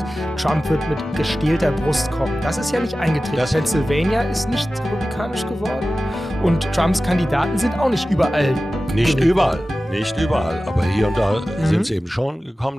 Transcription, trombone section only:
0.00 0.14 B2 medium
0.00 0.14 B3 loud
0.18 0.32 A2 medium
0.18 0.32 A3 loud
0.36 0.50 F#2 medium
0.36 0.50 F#3 medium
0.52 0.59 G2 medium
0.52 0.58 G3 loud
0.67 1.11 A2 medium
0.67 1.11 A3 loud
1.15 1.45 A2 medium
1.15 1.45 A3 loud
1.47 1.77 G2 medium
1.47 1.77 G3 loud
1.80 2.09 B2 medium
1.80 2.09 B3 loud
2.12 2.27 E3 medium
2.12 2.27 E4 loud
2.28 2.42 E3 medium
2.28 2.42 E4 loud
2.44 2.76 D3 medium
2.44 2.76 D4 loud
2.77 2.84 C3 medium
2.77 2.84 C4 loud
2.92 3.22 B2 medium
2.92 3.22 B3 loud
3.24 3.40 A2 medium
3.24 3.40 A3 medium
3.40 3.47 G2 medium
3.40 3.47 G3 loud
3.57 3.86 A2 medium
3.57 3.86 A3 loud
4.06 4.20 A2 medium
4.06 4.20 A3 loud
4.21 4.53 B2 medium
4.21 4.53 B3 loud
4.54 4.61 D3 medium
4.54 4.61 D4 loud
4.70 4.85 C3 medium
4.70 4.85 C4 loud
4.87 5.34 B2 medium
4.87 5.34 B3 loud
5.35 5.50 A2 medium
5.35 5.49 A3 loud
5.67 5.74 G2 medium
5.67 5.74 G3 loud
5.83 6.27 A2 medium
5.83 6.27 A3 loud
6.32 6.61 A2 medium
6.32 6.61 A3 loud
6.63 6.93 G2 medium
6.63 6.93 G3 loud
6.97 7.28 B2 medium
6.97 7.28 B3 loud
7.28 7.60 E3 medium
7.28 7.60 E4 loud
7.61 7.90 D3 medium
7.61 7.90 D4 loud
7.93 8.09 C3 medium
7.93 8.08 C4 loud
8.09 9.02 D3 medium
8.09 9.01 D4 loud

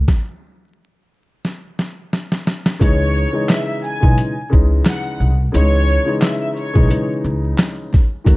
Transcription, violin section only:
2.80 3.44 C#5 loud
3.50 3.65 E5 loud
3.67 3.81 E5 medium
3.84 4.33 G#5 loud
4.86 5.17 F#5 medium
5.53 6.18 C#5 loud
6.22 6.39 E5 medium
6.40 6.54 E5 medium
6.56 7.06 C#5 medium

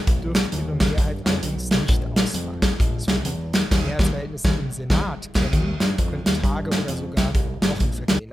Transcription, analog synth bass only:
0.07 0.46 B1 medium
0.52 1.00 D#2 medium
0.98 1.22 G2 medium
1.26 1.41 F2 medium
1.43 1.82 B1 medium
1.89 2.28 A#1 medium
2.34 2.73 F2 medium
2.80 3.03 A#1 loud
3.07 3.23 C2 medium
3.26 3.64 E2 medium
3.72 3.90 D#2 loud
3.99 4.11 D#2 loud
4.45 4.57 D#2 loud
4.90 5.02 D#2 loud
5.35 5.47 D#2 loud
5.53 5.76 D#2 medium
5.81 5.96 G2 medium
5.99 6.22 F2 medium
6.27 6.42 D#2 medium
6.44 6.83 G2 medium
6.89 7.13 F2 medium
7.17 7.32 C#2 medium
7.35 7.59 C2 medium
7.62 7.77 G1 medium
7.80 8.04 A#1 medium
8.09 8.20 D2 medium

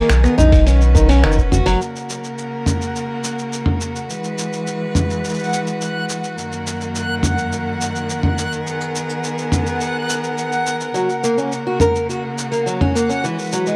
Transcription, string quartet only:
0.00 1.77 D#3 medium
0.00 0.66 G#4 medium
0.00 0.63 A#4 medium
0.66 1.80 C#4 medium
0.66 1.79 F#4 medium
0.66 1.79 B4 medium
1.80 4.07 C#3 medium
1.80 4.07 A#3 medium
1.80 8.62 F#4 medium
1.80 4.07 A#4 medium
4.08 6.35 E3 medium
4.08 6.35 G#3 medium
4.08 6.35 B4 medium
6.36 8.64 F#2 medium
6.36 10.91 D#3 medium
6.36 8.63 A#3 medium
6.36 13.19 A#4 medium
8.66 10.93 B3 medium
8.66 10.93 G#4 medium
10.96 13.22 C#3 medium
10.96 13.22 A#3 medium
10.96 13.75 F#4 medium
13.24 13.75 E3 medium
13.24 13.75 G#3 medium
13.24 13.75 B4 medium

